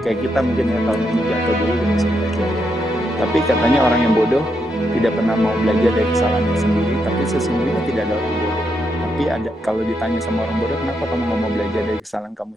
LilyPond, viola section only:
\new Staff \with { instrumentName = "Viola section" } { \time 4/4 \key e \major \tempo 4 = 102 gis4 a4 b4 gis4 | fis4 a8 dis'2 r8 | gis4 a4 b4 gis4 | fis4 a8 dis'2 r8 |
e'1 | }